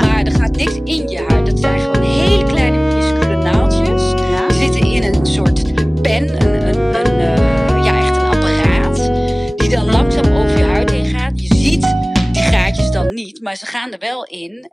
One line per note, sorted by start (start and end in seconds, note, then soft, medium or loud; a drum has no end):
0.01 0.66 C#2 medium
0.01 1.06 D#3 medium
0.01 1.06 B3 medium
0.01 1.07 C#4 medium
0.01 0.67 F#4 medium
0.01 kick medium
0.01 closed hi-hat medium
0.35 kick medium
0.35 closed hi-hat medium
0.54 cross-stick soft
0.54 closed hi-hat soft
0.67 1.27 B1 medium
0.67 0.97 G#4 soft
0.67 0.97 B4 medium
0.67 cross-stick loud
0.67 closed hi-hat medium
0.87 closed hi-hat soft
0.98 1.18 A#4 medium
0.98 1.17 C#5 medium
0.98 closed hi-hat medium
1.18 1.49 F4 medium
1.18 1.49 G#4 medium
1.18 closed hi-hat medium
1.28 1.80 G#1 loud
1.28 1.77 C#3 medium
1.28 1.77 G#3 medium
1.28 1.78 A#3 medium
1.28 1.45 A#3 medium
1.28 1.45 F#4 medium
1.28 1.78 F#4 medium
1.28 kick loud
1.28 closed hi-hat medium
1.50 closed hi-hat soft
1.62 2.56 C#4 medium
1.62 2.49 A#4 medium
1.62 closed hi-hat medium
1.82 muted fretless electric bass stroke soft
1.82 closed hi-hat soft
1.93 2.55 A#1 medium
1.93 2.18 C#3 medium
1.93 2.18 G#3 medium
1.93 2.19 A#3 medium
1.93 2.20 F#4 medium
1.93 cross-stick loud
1.93 closed hi-hat medium
2.15 closed hi-hat soft
2.25 3.16 C#3 medium
2.25 3.16 G#3 medium
2.25 3.17 A#3 medium
2.25 3.17 C#4 medium
2.25 kick medium
2.25 closed hi-hat medium
2.47 closed hi-hat medium
2.53 2.61 E4 medium
2.53 2.58 C#5 medium
2.58 3.19 C#2 medium
2.58 3.24 D#4 loud
2.58 3.22 A#4 medium
2.58 closed hi-hat loud
2.91 closed hi-hat medium
3.09 closed hi-hat soft
3.21 3.52 D#2 medium
3.21 3.88 E4 medium
3.21 3.84 C#5 medium
3.21 cross-stick loud
3.21 closed hi-hat medium
3.42 closed hi-hat soft
3.52 4.34 F#1 loud
3.52 4.33 E3 medium
3.52 4.33 G#3 medium
3.52 4.34 B3 medium
3.52 4.35 F#4 medium
3.52 kick loud
3.52 closed hi-hat medium
3.73 closed hi-hat medium
3.86 5.14 F#4 medium
3.86 5.13 C#5 medium
3.86 closed hi-hat medium
4.06 closed hi-hat soft
4.18 closed hi-hat medium
4.37 muted fretless electric bass stroke soft
4.37 closed hi-hat soft
4.48 5.10 B1 medium
4.48 4.73 E3 medium
4.48 4.74 G#3 medium
4.48 4.74 B3 medium
4.48 4.75 F#4 medium
4.48 cross-stick loud
4.48 closed hi-hat medium
4.70 closed hi-hat soft
4.80 5.12 E3 medium
4.80 5.13 G#3 medium
4.80 5.11 B3 medium
4.80 5.14 F#4 loud
4.80 kick medium
4.80 closed hi-hat medium
5.03 closed hi-hat medium
5.11 5.74 C#2 loud
5.11 6.16 D#3 medium
5.11 6.17 B3 medium
5.11 6.17 C#4 medium
5.11 5.22 F4 medium
5.11 closed hi-hat medium
5.21 5.81 F#4 medium
5.46 kick medium
5.46 closed hi-hat medium
5.65 cross-stick soft
5.65 closed hi-hat soft
5.77 6.42 D#2 medium
5.77 5.96 F4 soft
5.77 5.96 G#4 medium
5.77 cross-stick loud
5.77 closed hi-hat medium
5.97 6.09 G#4 medium
5.97 6.08 B4 medium
5.97 closed hi-hat soft
6.08 6.28 A#4 medium
6.08 6.28 C#5 medium
6.08 closed hi-hat medium
6.28 6.60 B4 medium
6.28 6.59 D#5 medium
6.28 closed hi-hat medium
6.39 6.90 G#1 medium
6.39 6.87 C#3 medium
6.39 6.88 G#3 medium
6.39 6.76 G#3 medium
6.39 6.88 A#3 medium
6.39 6.71 D#4 medium
6.39 6.89 F#4 medium
6.39 kick loud
6.39 closed hi-hat medium
6.61 closed hi-hat soft
6.73 6.94 A#3 medium
6.73 6.93 F#4 medium
6.73 closed hi-hat medium
6.93 7.39 B3 medium
6.93 7.34 G#4 medium
6.93 muted fretless electric bass stroke soft
6.93 closed hi-hat soft
7.04 7.66 A#1 medium
7.04 7.29 C#3 medium
7.04 7.29 G#3 medium
7.04 7.30 A#3 medium
7.04 7.30 F#4 medium
7.04 cross-stick loud
7.04 closed hi-hat medium
7.25 closed hi-hat soft
7.35 8.26 C#3 medium
7.35 8.27 G#3 medium
7.35 8.27 A#3 medium
7.35 7.71 C#4 medium
7.35 8.28 G#4 medium
7.35 7.69 A#4 medium
7.35 kick medium
7.35 closed hi-hat medium
7.57 closed hi-hat medium
7.69 8.29 C#2 medium
7.69 8.35 F#4 loud
7.69 8.32 D#5 medium
7.69 closed hi-hat medium
8.02 closed hi-hat medium
8.20 closed hi-hat soft
8.32 8.63 G1 medium
8.32 8.68 D#4 medium
8.32 8.65 A#4 medium
8.32 cross-stick loud
8.32 closed hi-hat medium
8.52 closed hi-hat soft
8.62 9.44 F#1 loud
8.62 9.43 E3 medium
8.62 9.44 G#3 medium
8.62 9.44 B3 medium
8.62 8.97 C#4 medium
8.62 9.45 F#4 medium
8.62 8.96 G#4 medium
8.62 kick loud
8.62 closed hi-hat medium
8.84 closed hi-hat medium
8.96 9.57 B3 medium
8.96 9.56 G#4 medium
8.96 closed hi-hat medium
9.16 closed hi-hat soft
9.28 closed hi-hat medium
9.48 muted fretless electric bass stroke soft
9.48 closed hi-hat soft
9.58 10.21 B1 medium
9.58 9.84 E3 medium
9.58 9.84 G#3 medium
9.58 9.85 B3 medium
9.58 9.86 G#4 medium
9.58 cross-stick loud
9.58 closed hi-hat medium
9.80 closed hi-hat soft
9.86 9.95 A3 medium
9.86 9.91 E4 medium
9.90 10.24 B2 medium
9.90 10.23 E3 medium
9.90 10.24 G#3 medium
9.90 10.25 A#3 loud
9.90 10.23 C#4 medium
9.90 10.24 F#4 medium
9.90 kick medium
9.90 closed hi-hat medium
10.13 closed hi-hat medium
10.22 10.85 C#2 medium
10.22 11.27 D#3 medium
10.22 11.17 G#3 loud
10.22 11.27 B3 medium
10.22 11.28 C#4 medium
10.22 11.16 D#4 medium
10.22 11.28 F#4 medium
10.22 kick medium
10.22 closed hi-hat medium
10.56 kick medium
10.56 closed hi-hat medium
10.75 cross-stick soft
10.75 closed hi-hat soft
10.88 11.49 B1 medium
10.88 cross-stick loud
10.88 closed hi-hat medium
11.07 closed hi-hat soft
11.19 closed hi-hat medium
11.39 closed hi-hat medium
11.51 12.01 G#1 loud
11.51 13.10 F#3 medium
11.51 13.10 A#3 soft
11.51 13.10 C#4 medium
11.51 kick loud
11.51 closed hi-hat medium
11.51 crash medium
11.71 closed hi-hat soft
11.83 12.38 F#5 loud
11.83 closed hi-hat medium
12.03 muted fretless electric bass stroke soft
12.03 closed hi-hat soft
12.16 12.76 A#1 medium
12.16 snare loud
12.16 closed hi-hat medium
12.36 12.80 E5 loud
12.36 closed hi-hat soft
12.47 kick medium
12.47 closed hi-hat medium
12.68 closed hi-hat medium
12.78 13.10 B1 medium
12.78 13.01 D#5 medium
12.78 closed hi-hat loud
13.00 13.10 C#5 medium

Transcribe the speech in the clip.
Maar er gaat niks in je huid. Dat zijn gewoon hele kleine minuscule naaldjes. ja? Die zitten in een soort pen, een, een, een, eh, ja, echt een apparaat. Die dan langzaam over je huid heen gaat. Je ziet die gaatjes dan niet, maar ze gaan er wel in.